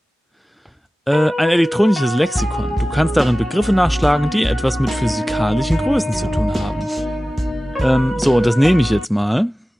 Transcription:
1.13 B4
1.96 F#4
2.35 B1 B2 C#4 G#4, kick, closed hi-hat
2.77 B1 F#3, kick, closed hi-hat
3.19 C#4 F#4, snare, closed hi-hat
3.60 A#1 B3, closed hi-hat
3.86 kick
4.02 C#4 F#4, kick, closed hi-hat
4.44 B1 B3, kick, closed hi-hat
4.87 C#4 D#4, snare, closed hi-hat
5.28 G#1 G#2, closed hi-hat
5.70 G#2 D#4, kick, closed hi-hat
6.12 G#1 F#3, closed hi-hat
6.37 kick
6.54 C#4, snare, closed hi-hat
6.80 D#4
6.96 G#1 B3, closed hi-hat
7.37 F#1 D#4, kick, closed hi-hat
7.75 G#1 C#5, kick, closed hi-hat
7.80 B3 B4
8.22 D#4, snare, closed hi-hat
8.63 A#1 B3 F#4, closed hi-hat

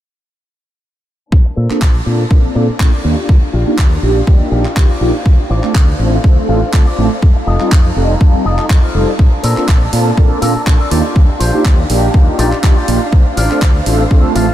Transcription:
1.32 A#1 A#3 D4 A5, kick
1.45 muted clean electric guitar stroke
1.56 A#2 A4 A#4 C5
1.70 A#3 C4 D4 F4 A4, muted fingered electric bass stroke, clap
1.81 A#1, kick, clap
2.06 A#2 A#3 C4 D4 F4 A4
2.31 A#1 A#3 C4 D4 F4 A4, kick
2.44 muted fingered electric bass stroke
2.55 A#2 A#3 C4 D4 F4 A4 A#4 D5
2.69 muted fingered electric bass stroke
2.80 A#1 A#3 C4 D4 F4 A4, kick, clap
2.92 A4 A#4 D5
3.04 D#2 A#3 D4 D#4 F4 G4 D5 F5
3.29 D#2, kick
3.41 muted clean electric guitar stroke, muted fingered electric bass stroke
3.53 A#1 F4 G4 D5
3.66 A#3 D4 D#4 F4 G4
3.78 D#2, kick, clap
4.03 A#1 A#3 D4 D#4 F4 G4
4.27 D#2 A#3 D4 D#4 F4 G4, kick
4.40 muted fingered electric bass stroke
4.51 A#1 A#3 D4 D#4 F4 G4 D5 G5
4.65 muted fingered electric bass stroke, clap
4.76 D#2 A#3 D4 D#4 F4 G4 C5, kick, clap
4.89 F4 G4 D5
5.01 A#1 A#3 D4 D#4 F4 G4
5.26 D2 C5, kick
5.38 muted clean electric guitar stroke
5.50 A1 F4 C5 D5
5.63 A3 C4 D4 F4 A4, clap
5.75 D2, kick, clap
5.99 A1 A3 C4 D4 F4 A4
6.23 D2 A3 C4 D4 F4 A4, muted clean electric guitar stroke, kick
6.37 muted fingered electric bass stroke
6.48 A1 A3 C4 D4 F4 A4 C5 F5
6.62 muted fingered electric bass stroke
6.73 D2 A3 C4 D4 F4 A4, kick, clap
6.86 F4 C5 D5
6.97 A1 A3 C4 D4 F4 A4
7.22 F2 D#4 A4, kick
7.35 muted clean electric guitar stroke, muted fingered electric bass stroke
7.46 F1 F4 A4 D#5
7.60 G3 C4 D#4 F4 A4, clap
7.72 F2, kick, clap
7.96 F1 G3 C4 D#4 F4 A4
8.20 F2 G3 C4 D#4 F4 A4, muted clean electric guitar stroke, kick
8.34 muted fingered electric bass stroke
8.45 F1 F4 A4 D#5
8.58 muted fingered electric bass stroke, clap
8.70 F2, kick, clap
8.82 F4 A4 C5
8.94 F1 G3 C4 D#4 F4 A4
9.19 A#1 A#3 D4 A5, kick
9.31 muted clean electric guitar stroke
9.43 A#2 A4 A#4 C5, open hi-hat
9.56 A#3 C4 D4 F4 A4, muted fingered electric bass stroke, clap
9.68 A#1, kick, clap
9.92 A#2 A#3 C4 D4 F4 A4, open hi-hat
10.17 A#1 A#3 C4 D4 F4 A4, muted clean electric guitar stroke, kick
10.31 muted fingered electric bass stroke
10.41 A#2 A#3 C4 D4 F4 A4 A#4 D5, open hi-hat
10.55 muted fingered electric bass stroke
10.66 A#1 A#3 C4 D4 F4 A4, kick, clap
10.79 A4 A#4 D5
10.91 D#2 A#3 D4 D#4 F4 G4 D5 F5, open hi-hat
11.16 D#2, kick
11.28 muted clean electric guitar stroke, muted fingered electric bass stroke
11.39 A#1 F4 G4 C5, open hi-hat
11.53 A#3 D4 D#4 F4 G4
11.65 D#2, kick, clap
11.89 A#1 A#3 D4 D#4 F4 G4, open hi-hat
12.13 D#2 A#3 D4 D#4 F4 G4, muted clean electric guitar stroke, kick
12.27 muted fingered electric bass stroke
12.38 A#1 A#3 D4 D#4 F4 G4 D5, open hi-hat
12.52 muted fingered electric bass stroke, clap
12.63 D#2 A#3 D4 D#4 F4 G4, kick, clap
12.76 F4 G4 D5
12.88 A#1 A#3 D4 D#4 F4 G4, open hi-hat
13.12 D2 C5, kick
13.25 muted clean electric guitar stroke
13.36 A1 F4 C5 D5, open hi-hat
13.50 A3 C4 D4 F4 A4, muted fingered electric bass stroke, clap
13.62 D2, kick, clap
13.86 A1 A3 C4 D4 F4 A4, open hi-hat
14.10 D2 A3 C4 D4 F4 A4, muted clean electric guitar stroke, kick
14.24 muted fingered electric bass stroke
14.35 A1 A3 C4 D4 F4 A4 C5 F5, open hi-hat
14.49 muted fingered electric bass stroke

